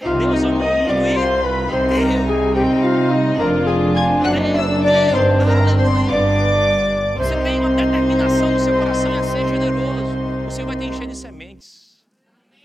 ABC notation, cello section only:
X:1
M:6/8
L:1/8
Q:3/8=65
K:Cm
V:1 name="Cello section" clef=bass
C,3 C,3 | C,3 C3 | F,,3 ^F,,3 | G,,3 G,,3 |
C,6- | C,6 |]